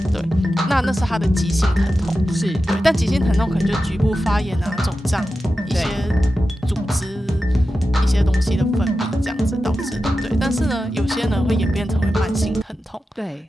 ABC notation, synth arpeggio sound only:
X:1
M:4/4
L:1/16
Q:1/4=114
K:Em
V:1 name="Synth arpeggio sound" clef=bass
z E, F, E, z E,, G, z E, F, E, z E,, G, z E, | F, E, z E,, G, z E, F, E, z E, G, E,, ^D, A, E, | z B,, ^D, z B,, ^C, B,, z B,, D, z B,, C, B,, z B,, | ^D, z B,, ^C, B,, z B,, D, z B,, C, B,, z B,, D, z |
A, B, A, z A,, ^C z A, B, A, z A,, C z A, B, | A, z A,, ^C z A, B, A, z A,, A, G, A A, ^D A, |]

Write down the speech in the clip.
对，那那是他的急性疼痛，是。对，但急性疼痛可能就局部发炎啊、肿胀一些组织。一些东西的分泌这样子导致的，对。但是呢，有些人会演变成为慢性疼痛，对。